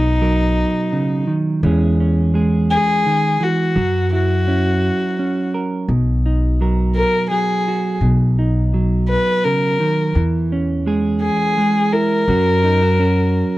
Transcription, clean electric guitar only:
0.00 1.58 B2 medium
0.00 0.20 F#3 medium
0.00 1.59 D#4 soft
0.21 1.63 F#3 soft
0.21 1.59 A#4 soft
0.92 1.27 C#3 soft
1.27 1.63 D#3 medium
1.63 3.05 E3 medium
1.63 2.33 G#3 medium
1.63 2.00 C#4 medium
1.63 2.34 G#4 medium
2.00 3.72 C#4 soft
2.34 3.72 G#3 soft
2.34 3.76 G#4 soft
3.06 3.40 D#3 medium
3.40 3.76 E3 soft
3.76 6.60 F#3 medium
4.13 4.47 E4 soft
4.48 5.18 C#4 soft
4.48 5.85 E4 soft
5.19 5.85 C#4 soft
5.54 5.92 A#4 medium
5.89 7.98 B2 medium
6.26 7.98 D#4 soft
6.61 7.30 F#3 soft
6.61 7.98 A#4 soft
7.31 8.73 F#3 soft
7.68 7.99 F#4 soft
8.02 10.11 B2 medium
8.39 10.12 D#4 soft
8.74 10.16 F#3 soft
9.45 9.80 C#3 soft
9.80 10.15 D#3 medium
10.16 12.24 E3 medium
10.52 12.25 C#4 soft
10.86 11.56 G#3 soft
10.86 12.29 G#4 medium
11.58 12.24 G#3 medium
11.93 12.24 E4 medium
12.29 13.57 F#3 medium
12.29 12.98 C#4 soft
12.29 12.63 F#4 medium
12.64 12.82 D#4 soft
12.82 12.99 F#4 soft
12.99 13.57 C#4 medium
12.99 13.57 F#4 soft

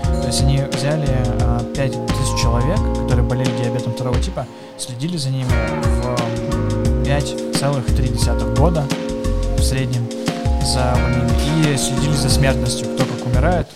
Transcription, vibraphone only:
0.00 1.01 A#3 medium
0.00 1.03 D#4 medium
0.00 0.21 F5 medium
0.04 1.06 F4 medium
0.04 1.05 F#4 medium
0.04 0.12 C5 medium
0.13 1.11 C#5 medium
1.02 2.71 A#3 medium
1.02 2.72 D#4 medium
1.07 2.73 F#4 medium
1.07 2.75 G#4 medium
1.11 2.76 C5 medium
1.92 2.07 G#5 medium
2.09 2.26 C6 medium
2.26 2.59 A#5 medium
2.61 2.94 G#5 medium
2.73 4.08 A#3 medium
2.73 4.09 C#4 medium
2.77 4.11 F4 medium
2.77 4.12 G#4 medium
2.82 4.13 C5 medium
5.47 6.46 A#3 medium
5.47 6.48 D#4 medium
5.47 6.52 F4 medium
5.47 6.51 F#4 medium
5.51 6.53 C#5 medium
6.47 8.16 A#3 medium
6.47 8.18 D#4 medium
6.52 8.19 F#4 medium
6.52 8.20 G#4 medium
6.57 8.21 C5 medium
8.18 10.20 A#3 medium
8.18 10.22 C#4 medium
8.22 10.23 F4 medium
8.22 10.24 G#4 medium
8.27 10.25 C5 medium
10.27 10.45 F5 medium
10.46 10.78 G#5 medium
10.79 11.12 F5 medium
10.92 11.91 A#3 medium
10.92 11.94 D#4 medium
10.92 11.97 F4 medium
10.92 11.96 F#4 medium
10.97 11.98 C#5 medium
11.93 13.62 A#3 medium
11.93 13.62 D#4 medium
11.97 13.62 F#4 medium
11.97 13.62 G#4 medium
12.02 13.62 C5 medium

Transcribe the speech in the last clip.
То есть они взяли а, 5000 человек, которые болели диабетом второго типа, следили за ними в м, 5,3 года в среднем за больными и следили за смертностью, кто как умирает,